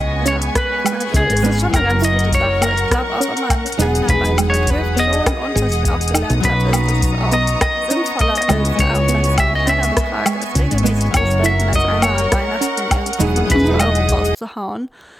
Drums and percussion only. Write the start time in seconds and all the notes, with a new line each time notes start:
0.26 closed hi-hat, shaker
0.42 closed hi-hat, shaker
0.55 kick, cross-stick, closed hi-hat, shaker
0.86 closed hi-hat, low woodblock, shaker
1.00 closed hi-hat, shaker
1.14 kick, closed hi-hat, shaker
1.30 closed hi-hat, shaker
1.37 closed hi-hat
1.44 shaker
1.60 closed hi-hat, shaker
1.73 kick, closed hi-hat, low woodblock, shaker
1.90 shaker
2.04 shaker
2.19 closed hi-hat, shaker
2.31 kick, closed hi-hat, shaker
2.62 closed hi-hat, low woodblock, shaker
2.77 closed hi-hat, shaker
2.90 kick, cross-stick, closed hi-hat, shaker
3.21 closed hi-hat, shaker
3.37 closed hi-hat, shaker
3.49 kick, closed hi-hat, low woodblock, shaker
3.66 closed hi-hat, shaker
3.72 closed hi-hat
3.80 shaker
3.95 closed hi-hat, shaker
4.08 kick, closed hi-hat, shaker
4.25 shaker
4.38 closed hi-hat, low woodblock, shaker
4.54 closed hi-hat, shaker
4.67 kick, closed hi-hat, shaker
4.97 closed hi-hat, shaker
5.13 closed hi-hat, shaker
5.26 kick, cross-stick, closed hi-hat, low woodblock, shaker
5.57 closed hi-hat, shaker
5.72 closed hi-hat, shaker
5.84 kick, closed hi-hat, shaker
6.01 closed hi-hat, shaker
6.08 closed hi-hat
6.14 low woodblock, shaker
6.30 closed hi-hat, shaker
6.43 kick, closed hi-hat, shaker
6.60 shaker
6.73 low woodblock, shaker
6.88 closed hi-hat, shaker
7.02 kick, closed hi-hat, shaker
7.32 closed hi-hat, shaker
7.47 closed hi-hat, shaker
7.61 kick, cross-stick, closed hi-hat, low woodblock, shaker
7.90 closed hi-hat, shaker
8.06 closed hi-hat, shaker
8.19 kick, closed hi-hat, shaker
8.35 closed hi-hat, shaker
8.42 closed hi-hat
8.49 low woodblock, shaker
8.65 closed hi-hat, shaker
8.79 kick, closed hi-hat, shaker
8.95 shaker
9.09 shaker
9.24 closed hi-hat, shaker
9.37 kick, closed hi-hat, low woodblock, shaker
9.67 closed hi-hat, shaker
9.83 closed hi-hat, shaker
9.96 kick, cross-stick, closed hi-hat, shaker
10.26 closed hi-hat, low woodblock, shaker
10.42 closed hi-hat, shaker
10.55 kick, closed hi-hat, shaker
10.71 closed hi-hat, shaker
10.78 closed hi-hat
10.86 shaker
11.01 closed hi-hat, shaker
11.14 kick, closed hi-hat, low woodblock, shaker
11.30 shaker
11.44 shaker
11.60 closed hi-hat, shaker
11.73 kick, closed hi-hat, shaker
12.02 closed hi-hat, low woodblock, shaker
12.18 closed hi-hat, shaker
12.32 kick, cross-stick, closed hi-hat, shaker
12.62 closed hi-hat, shaker
12.77 closed hi-hat, shaker
12.91 kick, closed hi-hat, low woodblock, shaker
13.06 closed hi-hat, shaker
13.13 closed hi-hat
13.20 shaker
13.36 closed hi-hat, shaker
13.49 kick, closed hi-hat, shaker
13.66 shaker
13.79 closed hi-hat, low woodblock, shaker
13.95 closed hi-hat, shaker
14.08 kick, closed hi-hat, shaker
14.25 shaker